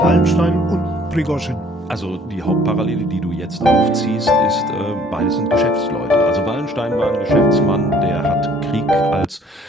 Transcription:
0, 0, Header, 1, 2, 480
1, 0, Start_track
1, 0, Key_signature, -2, "major"
1, 0, Tempo, 913242
1, 13, Time_signature, 4, 2, 24, 8
1, 3852, Tempo, 946372
1, 4824, End_track
2, 0, Start_track
2, 0, Title_t, "Grand piano"
2, 0, Program_c, 0, 0
2, 0, Control_c, 0, 64, 127
2, 0, Note_on_c, 0, 77, 70
2, 8, Note_on_c, 0, 72, 51
2, 12, Note_on_c, 0, 69, 47
2, 16, Note_on_c, 0, 41, 53
2, 19, Note_on_c, 0, 51, 45
2, 19, Note_on_c, 0, 57, 46
2, 20, Control_c, 0, 64, 0
2, 24, Note_on_c, 0, 66, 53
2, 124, Control_c, 0, 64, 127
2, 1278, Note_off_c, 0, 51, 0
2, 1286, Note_on_c, 0, 51, 38
2, 1296, Note_on_c, 0, 54, 36
2, 1303, Note_on_c, 0, 65, 43
2, 1418, Note_off_c, 0, 77, 0
2, 1426, Note_off_c, 0, 72, 0
2, 1428, Note_off_c, 0, 69, 0
2, 1895, Note_on_c, 0, 46, 44
2, 1906, Note_off_c, 0, 57, 0
2, 1914, Note_on_c, 0, 57, 39
2, 1921, Note_off_c, 0, 51, 0
2, 1921, Note_on_c, 0, 72, 65
2, 1922, Note_on_c, 0, 79, 94
2, 1924, Note_on_c, 0, 74, 63
2, 1926, Note_off_c, 0, 54, 0
2, 1927, Note_off_c, 0, 41, 0
2, 1930, Note_off_c, 0, 65, 0
2, 1931, Note_off_c, 0, 66, 0
2, 1932, Control_c, 0, 64, 0
2, 1935, Note_on_c, 0, 60, 41
2, 1950, Note_on_c, 0, 62, 53
2, 1995, Note_off_c, 0, 79, 0
2, 2036, Control_c, 0, 64, 127
2, 2240, Note_off_c, 0, 74, 0
2, 2241, Note_off_c, 0, 72, 0
2, 2245, Note_on_c, 0, 81, 110
2, 2248, Note_on_c, 0, 74, 68
2, 2249, Note_on_c, 0, 72, 66
2, 2727, Note_on_c, 0, 58, 46
2, 2731, Note_off_c, 0, 62, 0
2, 2739, Note_on_c, 0, 62, 48
2, 2889, Note_off_c, 0, 74, 0
2, 2897, Note_on_c, 0, 74, 77
2, 2900, Note_on_c, 0, 69, 55
2, 2901, Note_on_c, 0, 65, 62
2, 2910, Note_off_c, 0, 81, 0
2, 2969, Note_off_c, 0, 74, 0
2, 3194, Note_off_c, 0, 72, 0
2, 3202, Note_off_c, 0, 65, 0
2, 3203, Note_off_c, 0, 69, 0
2, 3207, Note_on_c, 0, 74, 91
2, 3210, Note_on_c, 0, 65, 53
2, 3211, Note_on_c, 0, 69, 56
2, 3634, Note_on_c, 0, 71, 51
2, 3657, Note_off_c, 0, 74, 0
2, 3689, Note_off_c, 0, 71, 0
2, 3689, Note_on_c, 0, 72, 70
2, 3830, Note_on_c, 0, 38, 49
2, 3831, Note_off_c, 0, 65, 0
2, 3832, Note_off_c, 0, 69, 0
2, 3840, Note_off_c, 0, 46, 0
2, 3840, Note_on_c, 0, 74, 74
2, 3847, Note_on_c, 0, 65, 60
2, 3847, Note_on_c, 0, 68, 54
2, 3848, Note_on_c, 0, 48, 46
2, 3849, Note_off_c, 0, 57, 0
2, 3852, Note_off_c, 0, 58, 0
2, 3856, Note_off_c, 0, 72, 0
2, 3858, Note_off_c, 0, 62, 0
2, 3860, Note_off_c, 0, 60, 0
2, 3862, Control_c, 0, 64, 0
2, 3871, Note_on_c, 0, 56, 43
2, 3878, Note_off_c, 0, 65, 0
2, 3885, Note_on_c, 0, 65, 54
2, 3948, Control_c, 0, 64, 127
2, 4153, Note_on_c, 0, 77, 81
2, 4174, Note_off_c, 0, 74, 0
2, 4310, Note_off_c, 0, 77, 0
2, 4318, Note_on_c, 0, 77, 80
2, 4629, Note_off_c, 0, 77, 0
2, 4642, Note_on_c, 0, 79, 74
2, 4649, Note_on_c, 0, 71, 50
2, 4652, Note_on_c, 0, 74, 52
2, 4790, Note_off_c, 0, 68, 0
2, 4803, Note_off_c, 0, 38, 0
2, 4811, Note_off_c, 0, 48, 0
2, 4821, Control_c, 0, 64, 0
2, 4823, Note_off_c, 0, 56, 0
2, 4824, Note_off_c, 0, 65, 0
2, 4824, Note_off_c, 0, 71, 0
2, 4824, Note_off_c, 0, 74, 0
2, 4824, Note_off_c, 0, 79, 0
2, 4824, End_track
0, 0, End_of_file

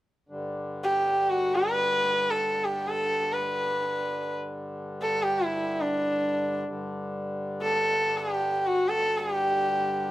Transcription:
0, 0, Header, 1, 3, 480
1, 0, Start_track
1, 0, Tempo, 500000
1, 9705, End_track
2, 0, Start_track
2, 0, Title_t, "Sarangi"
2, 0, Program_c, 0, 110
2, 800, Note_on_c, 0, 67, 69
2, 1242, Note_on_c, 0, 66, 69
2, 1257, Note_off_c, 0, 67, 0
2, 1492, Note_on_c, 0, 71, 83
2, 1507, Note_off_c, 0, 66, 0
2, 2206, Note_on_c, 0, 69, 69
2, 2221, Note_off_c, 0, 71, 0
2, 2539, Note_on_c, 0, 67, 62
2, 2553, Note_off_c, 0, 69, 0
2, 2766, Note_on_c, 0, 69, 72
2, 2780, Note_off_c, 0, 67, 0
2, 3194, Note_on_c, 0, 71, 62
2, 3209, Note_off_c, 0, 69, 0
2, 4160, Note_off_c, 0, 71, 0
2, 4816, Note_on_c, 0, 69, 66
2, 5015, Note_on_c, 0, 67, 76
2, 5029, Note_off_c, 0, 69, 0
2, 5228, Note_on_c, 0, 64, 65
2, 5242, Note_off_c, 0, 67, 0
2, 5569, Note_on_c, 0, 62, 59
2, 5583, Note_off_c, 0, 64, 0
2, 6344, Note_off_c, 0, 62, 0
2, 7318, Note_on_c, 0, 69, 77
2, 7848, Note_on_c, 0, 67, 66
2, 7862, Note_off_c, 0, 69, 0
2, 8314, Note_on_c, 0, 66, 67
2, 8328, Note_off_c, 0, 67, 0
2, 8525, Note_on_c, 0, 69, 76
2, 8539, Note_off_c, 0, 66, 0
2, 8810, Note_on_c, 0, 67, 68
2, 8824, Note_off_c, 0, 69, 0
2, 9705, Note_off_c, 0, 67, 0
2, 9705, End_track
3, 0, Start_track
3, 0, Title_t, "Harmonium"
3, 0, Program_c, 1, 20
3, 278, Note_on_c, 1, 50, 55
3, 285, Note_on_c, 1, 43, 55
3, 6374, Note_off_c, 1, 43, 0
3, 6374, Note_off_c, 1, 50, 0
3, 6389, Note_on_c, 1, 43, 57
3, 6389, Note_on_c, 1, 50, 60
3, 9705, Note_off_c, 1, 43, 0
3, 9705, Note_off_c, 1, 50, 0
3, 9705, End_track
0, 0, End_of_file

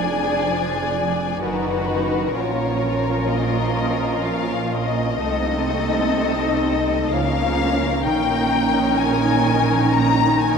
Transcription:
0, 0, Header, 1, 6, 480
1, 0, Start_track
1, 0, Tempo, 977199
1, 703, Tempo, 949367
1, 1180, Time_signature, 3, 2, 24, 8
1, 3103, Tempo, 934579
1, 5360, End_track
2, 0, Start_track
2, 0, Title_t, "Violin section"
2, 0, Program_c, 0, 48
2, 0, Note_on_c, 0, 80, 55
2, 697, Note_on_c, 0, 71, 55
2, 699, Note_off_c, 0, 80, 0
2, 1168, Note_off_c, 0, 71, 0
2, 1174, Note_on_c, 0, 73, 49
2, 1642, Note_on_c, 0, 75, 56
2, 1649, Note_off_c, 0, 73, 0
2, 2129, Note_on_c, 0, 77, 59
2, 2133, Note_off_c, 0, 75, 0
2, 2371, Note_on_c, 0, 75, 67
2, 2375, Note_off_c, 0, 77, 0
2, 3584, Note_off_c, 0, 75, 0
2, 3586, Note_on_c, 0, 77, 76
2, 4059, Note_on_c, 0, 79, 79
2, 4069, Note_off_c, 0, 77, 0
2, 4529, Note_off_c, 0, 79, 0
2, 4536, Note_on_c, 0, 80, 75
2, 5022, Note_off_c, 0, 80, 0
2, 5024, Note_on_c, 0, 82, 82
2, 5265, Note_off_c, 0, 82, 0
2, 5265, Note_on_c, 0, 80, 72
2, 5360, Note_off_c, 0, 80, 0
2, 5360, End_track
3, 0, Start_track
3, 0, Title_t, "Violin section"
3, 0, Program_c, 1, 48
3, 0, Note_on_c, 1, 68, 41
3, 0, Note_on_c, 1, 74, 38
3, 681, Note_off_c, 1, 68, 0
3, 681, Note_off_c, 1, 74, 0
3, 701, Note_on_c, 1, 66, 42
3, 704, Note_on_c, 1, 70, 43
3, 1159, Note_off_c, 1, 66, 0
3, 1181, Note_on_c, 1, 65, 43
3, 2601, Note_off_c, 1, 65, 0
3, 2601, Note_off_c, 1, 70, 0
3, 2618, Note_on_c, 1, 69, 49
3, 2620, Note_on_c, 1, 63, 47
3, 3566, Note_off_c, 1, 69, 0
3, 3567, Note_off_c, 1, 63, 0
3, 3588, Note_on_c, 1, 61, 52
3, 3590, Note_on_c, 1, 70, 56
3, 4049, Note_off_c, 1, 61, 0
3, 4072, Note_on_c, 1, 63, 54
3, 5360, Note_off_c, 1, 63, 0
3, 5360, Note_off_c, 1, 70, 0
3, 5360, End_track
4, 0, Start_track
4, 0, Title_t, "Viola section"
4, 0, Program_c, 2, 48
4, 0, Note_on_c, 2, 53, 42
4, 0, Note_on_c, 2, 62, 39
4, 684, Note_off_c, 2, 53, 0
4, 684, Note_off_c, 2, 62, 0
4, 701, Note_on_c, 2, 63, 41
4, 703, Note_on_c, 2, 51, 42
4, 1159, Note_off_c, 2, 63, 0
4, 1160, Note_off_c, 2, 51, 0
4, 1181, Note_on_c, 2, 53, 46
4, 1181, Note_on_c, 2, 61, 43
4, 2601, Note_off_c, 2, 53, 0
4, 2601, Note_off_c, 2, 61, 0
4, 2622, Note_on_c, 2, 57, 49
4, 2623, Note_on_c, 2, 60, 53
4, 3568, Note_off_c, 2, 57, 0
4, 3569, Note_off_c, 2, 60, 0
4, 3591, Note_on_c, 2, 58, 49
4, 3592, Note_on_c, 2, 53, 51
4, 4051, Note_off_c, 2, 53, 0
4, 4051, Note_off_c, 2, 58, 0
4, 4070, Note_on_c, 2, 51, 57
4, 4072, Note_on_c, 2, 61, 61
4, 5360, Note_off_c, 2, 51, 0
4, 5360, Note_off_c, 2, 61, 0
4, 5360, End_track
5, 0, Start_track
5, 0, Title_t, "Cello section"
5, 0, Program_c, 3, 48
5, 0, Note_on_c, 3, 41, 38
5, 681, Note_off_c, 3, 41, 0
5, 704, Note_on_c, 3, 42, 42
5, 1181, Note_off_c, 3, 42, 0
5, 1181, Note_on_c, 3, 46, 42
5, 2601, Note_off_c, 3, 46, 0
5, 2624, Note_on_c, 3, 48, 52
5, 3570, Note_off_c, 3, 48, 0
5, 3591, Note_on_c, 3, 49, 49
5, 4062, Note_off_c, 3, 49, 0
5, 4073, Note_on_c, 3, 46, 55
5, 5360, Note_off_c, 3, 46, 0
5, 5360, End_track
6, 0, Start_track
6, 0, Title_t, "Double bass section"
6, 0, Program_c, 4, 48
6, 0, Note_on_c, 4, 29, 38
6, 685, Note_off_c, 4, 29, 0
6, 707, Note_on_c, 4, 30, 42
6, 1182, Note_off_c, 4, 30, 0
6, 1182, Note_on_c, 4, 34, 42
6, 2601, Note_off_c, 4, 34, 0
6, 2625, Note_on_c, 4, 36, 46
6, 3571, Note_off_c, 4, 36, 0
6, 3589, Note_on_c, 4, 37, 47
6, 4061, Note_off_c, 4, 37, 0
6, 4075, Note_on_c, 4, 34, 51
6, 5360, Note_off_c, 4, 34, 0
6, 5360, End_track
0, 0, End_of_file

